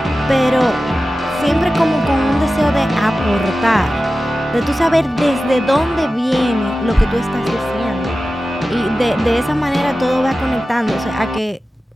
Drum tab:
CC |x-x-x-x-|x-x-x-x-|--------|--------|
HH |--------|--------|o-o-o-o-|o-o-o-o-|
SD |--o---o-|--o-----|--o---o-|--o---o-|
BD |o--o-o-o|oo-o-o--|o---o---|o---o---|

CC |--------|
HH |o-o-o-o-|
SD |--o---o-|
BD |o---o---|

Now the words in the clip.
pero siempre como con un deseo de aportar, de tú saber desde dónde viene lo que tú estás diciendo. Y de, de esa manera todo va conectándose a que